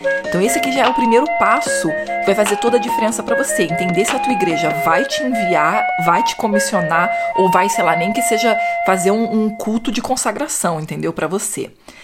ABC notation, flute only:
X:1
M:4/4
L:1/8
Q:1/4=148
K:Db
V:1 name="Flute"
d e f2 b2 f2 | d e f2 a2 b z | d e f2 a2 f2 | d e f2 g2 b z |
d e f2 b2 f2 | f6 z2 | z8 |]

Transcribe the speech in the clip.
Então esse aqui já é o primeiro passo que vai fazer toda a diferença para você, entender se a tua igreja vai te enviar, vai te comissionar ou vai, sei lá, nem que seja fazer um, um culto de consagração, entendeu, para você.